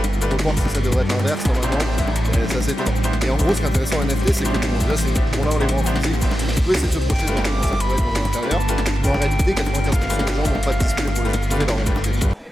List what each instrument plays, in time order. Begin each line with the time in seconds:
Already playing: ambient pad G3 A3 F4
0.04 detuned saw bass G1, closed hi-hat, ride, high bongo
0.13 cabasa
0.21 grand piano A3 D4 F4 G4 B4, closed hi-hat, ride, cabasa
0.30 detuned saw bass G1, snare, closed hi-hat, ride, high bongo
0.39 snare, closed hi-hat, ride
0.49 snare
0.56 grand piano A3 D4 F4 G4 B4, kick, open hi-hat, ride, cabasa
0.65 snare, high bongo
0.74 closed hi-hat, ride
0.84 cabasa
0.92 detuned saw bass G2, kick, closed hi-hat, ride, high bongo, cabasa
1.01 ride
1.10 snare, closed hi-hat, ride
1.19 snare, closed hi-hat, high bongo
1.28 open hi-hat, ride, cabasa
1.37 snare, closed hi-hat
1.45 detuned saw bass A1, ambient pad D4 G4 C5, kick, closed hi-hat, ride, high bongo
1.55 snare, ride, cabasa
1.62 grand piano B2 D4 E4 G4 C5, closed hi-hat, ride, cabasa
1.72 snare, closed hi-hat, high bongo
1.80 snare, closed hi-hat, open hi-hat
1.90 snare
1.98 grand piano B3 D4 E4 G4 E5, kick, open hi-hat, ride, cabasa
2.08 ride, high bongo
2.16 closed hi-hat, ride
2.25 ride, cabasa
2.33 grand piano B3 D4 E4 G4 E5, kick, closed hi-hat, ride, high bongo, cabasa
2.43 snare
2.50 snare, closed hi-hat, ride
2.60 snare, closed hi-hat, high bongo
2.69 open hi-hat, ride, cabasa
2.77 grand piano B3 D4 E4 G4 C5, closed hi-hat
2.86 detuned saw bass A1, closed hi-hat, ride, high bongo
2.96 cabasa
3.03 grand piano B3 D4 E4 G4 C5, closed hi-hat, ride, cabasa
3.13 detuned saw bass A1, snare, closed hi-hat, ride, high bongo
3.21 snare, closed hi-hat, ride
3.31 snare
3.39 grand piano B3 D4 E4 G4 C5, kick, open hi-hat, ride, cabasa
3.49 snare, high bongo
3.57 closed hi-hat, ride
3.66 cabasa
3.75 kick, closed hi-hat, ride, high bongo, cabasa
3.84 ride
3.92 snare, closed hi-hat, ride
4.02 snare, closed hi-hat, high bongo
4.10 open hi-hat, ride, cabasa
4.19 snare, closed hi-hat
4.27 detuned saw bass A1, ambient pad E4, kick, closed hi-hat, ride, high bongo
4.37 snare, ride, cabasa
4.45 grand piano B2 D4 E4 G4 C5, closed hi-hat, ride, cabasa
4.54 detuned saw bass A1, snare, closed hi-hat, high bongo
4.63 snare, closed hi-hat, open hi-hat
4.72 snare
4.80 grand piano B3 D4 E4 G4 E5, kick, open hi-hat, ride, cabasa
4.90 ride, high bongo
4.98 closed hi-hat, ride
5.07 ride, cabasa
5.15 detuned saw bass A1, grand piano B3 D4 E4 G4 E5, kick, closed hi-hat, ride, high bongo, cabasa
5.25 snare
5.33 snare, closed hi-hat, ride
5.43 snare, closed hi-hat, high bongo
5.51 open hi-hat, ride, cabasa
5.60 grand piano B3 D4 E4 G4 C5, closed hi-hat
5.69 detuned saw bass A1, closed hi-hat, ride, high bongo
5.78 cabasa
5.86 grand piano B3 D4 E4 G4 C5, closed hi-hat, ride, cabasa
5.96 detuned saw bass A1, snare, closed hi-hat, ride, high bongo
6.04 snare, closed hi-hat, ride
6.13 snare, cabasa
6.21 grand piano B3 D4 E4 G4 C5, kick, snare, open hi-hat, cabasa
6.31 snare, open hi-hat, high bongo
6.39 snare, closed hi-hat, open hi-hat
6.48 snare, open hi-hat, cabasa
6.57 kick, closed hi-hat, ride, high bongo, cabasa
6.66 ride
6.74 detuned saw bass D2, snare, closed hi-hat, open hi-hat
6.83 kick, snare, closed hi-hat, open hi-hat, high bongo
6.88 snare, open hi-hat
6.92 detuned saw bass C2, open hi-hat, ride, cabasa
7.02 closed hi-hat
7.10 detuned saw bass G1, ambient pad A3 B3 F4, flute G5, kick, closed hi-hat, crash, ride, high bongo
7.19 snare, ride, cabasa
7.27 grand piano A3 D4 F4 G4 B4, closed hi-hat, ride, cabasa
7.37 snare, closed hi-hat, high bongo
7.45 flute D6, snare, closed hi-hat, open hi-hat
7.54 snare
7.62 grand piano A3 D4 F4 G4 E5, kick, open hi-hat, ride, cabasa
7.72 ride, high bongo
7.80 flute B5, closed hi-hat, ride
7.89 ride, cabasa
7.98 grand piano A3 D4 F4 G4 E5, kick, closed hi-hat, ride, high bongo, cabasa
8.07 snare
8.15 snare, closed hi-hat, ride
8.25 snare, closed hi-hat, high bongo
8.33 open hi-hat, ride, cabasa
8.42 grand piano A3 D4 F4 G4 B4, closed hi-hat
8.51 detuned saw bass G1, flute A5, closed hi-hat, ride, high bongo
8.60 cabasa
8.68 grand piano A3 D4 F4 G4 B4, closed hi-hat, ride, cabasa
8.78 detuned saw bass G1, snare, closed hi-hat, ride, high bongo
8.85 snare, closed hi-hat, ride
8.96 snare
9.03 grand piano A3 D4 F4 G4 B4, flute G5, kick, open hi-hat, ride, cabasa
9.13 snare, high bongo
9.21 closed hi-hat, ride
9.31 cabasa
9.39 kick, closed hi-hat, ride, high bongo, cabasa
9.48 ride
9.57 snare, closed hi-hat, ride
9.66 snare, closed hi-hat, high bongo
9.75 open hi-hat, ride, cabasa
9.84 snare, closed hi-hat
9.92 detuned saw bass G1, flute F5, kick, closed hi-hat, ride, high bongo
10.02 snare, ride, cabasa
10.09 grand piano A3 D4 F4 G4 B4, closed hi-hat, ride, cabasa
10.19 detuned saw bass G1, snare, closed hi-hat, high bongo
10.28 snare, closed hi-hat, open hi-hat
10.36 snare
10.45 grand piano A3 D4 F4 G4 E5, flute F5, kick, open hi-hat, ride, cabasa
10.55 ride, high bongo
10.63 closed hi-hat, ride
10.72 ride, cabasa
10.80 detuned saw bass G1, grand piano A3 D4 F4 G4 E5, kick, closed hi-hat, ride, high bongo, cabasa
10.89 snare
10.98 snare, closed hi-hat, ride
11.07 snare, closed hi-hat, high bongo
11.16 open hi-hat, ride, cabasa
11.24 grand piano A3 D4 F4 G4 B4, closed hi-hat
11.33 detuned saw bass G1, closed hi-hat, ride, high bongo
11.43 cabasa
11.50 grand piano A3 D4 F4 G4 B4, closed hi-hat, ride, cabasa
11.60 detuned saw bass G1, snare, closed hi-hat, ride, high bongo
11.68 snare, closed hi-hat, ride
11.78 snare
11.86 grand piano A3 D4 F4 G4 B4, kick, open hi-hat, ride, cabasa
11.96 snare, high bongo
12.04 closed hi-hat, ride
12.13 cabasa
12.21 detuned saw bass G2, grand piano A3 D4 F4 G4 B4, kick, closed hi-hat, ride, high bongo, cabasa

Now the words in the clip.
On pourrait croire que ça, devrait être l'inverse normalement, mais c'est assez étonnant. Et en gros, ce qui est intéressant en NFT, c'est que bon, déjà, c'est bon là, on les voit en physique, on peut, essayer de se projeter, de voir comment ça pourrait être dans un intérieur, mais en réalité, 95% des gens n'ont pas de display pour les exposer leur NFT, tu vois.